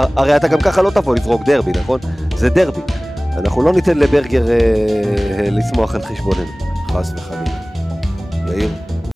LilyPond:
<<
  \new Staff \with { instrumentName = "Soft synth lead" } { \time 4/4 \key d \mixolydian \tempo 4 = 105 r8 f''16 g''8. ees''8 g''4. r8 | d''4 e''8 g''8 a''4. r8 | r8 f''16 g''8. f''8 des''8 bes''4. | fis''8. fis''8. e''8 d''8 e''4 r8 | }
  \new Staff \with { instrumentName = "FM electric piano" } { \time 4/4 \key d \mixolydian <d' ees' g' bes'>1 | <e' f' a' c''>2. <e' f' a' d''>4 | <des' f' aes' c''>1 | <d' fis' g' b'>2. <d' fis' g' b'>4 | }
  \new Staff \with { instrumentName = "Clean electric guitar" } { \time 4/4 \key d \mixolydian c'16 r16 bes16 r8. g16 r16 bes16 r8 d'16 r8 ees'16 r16 | d'16 r16 c'16 r16 e'16 r8 c'16 r16 a16 r16 g16 r8 a16 a16 | bes16 r16 a16 r8. bes16 r16 c'16 r8 d'16 r8 des'16 r16 | e'16 r16 d'16 r16 e'16 r8 c'16 r16 b16 r16 g16 r8 a16 a16 | }
  \new Staff \with { instrumentName = "String machine" } { \time 4/4 \key d \mixolydian <c ees bes d''>1 | <d f c' e''>1 | <aes bes des'>1 | <e g d' fis''>1 | }
  \new Staff \with { instrumentName = "Analog synth bass" } { \clef bass \time 4/4 \key d \mixolydian c,8 r16 c16 r8 c,8 r16 d,16 r16 c,16 g,,16 r16 e,16 ees,16 | d,8 r16 d16 r8 d,8 e,8 d,8 d16 r16 d,16 b,,16 | bes,,8 r16 bes,16 r8 bes,,8 r16 c,16 r16 bes,,16 r8 f,,8 | e,8 r16 e16 r8 e,8 g,8 e,8 e16 r16 e,16 bes,,16 | }
  \new DrumStaff \with { instrumentName = "Drums" } \drummode { \time 4/4 <hh bd>16 hh16 hh16 hh16 <hc bd sn>16 hh16 hh16 hh16 <hh bd>16 hh16 hh16 hh16 <hc bd sn>16 hh16 hh16 hh16 | <hh bd>16 hh16 hh16 hh16 <hc bd sn>16 hh16 hh16 hh16 <hh bd>16 hh16 hh16 hh16 <hc bd sn>16 hh16 hh16 hh16 | <hh bd>16 hh16 hh16 hh16 <hc bd sn>16 hh16 hh16 hh16 <hh bd>16 hh16 hh16 hh16 <hc bd sn>16 hh16 hh16 hh16 | <hh bd>16 hh16 hh16 hh16 <hc bd sn>16 hh16 hh16 hh16 <hh bd>16 hh16 hh16 hh16 <hc bd sn>16 hh16 hh16 hh16 | }
>>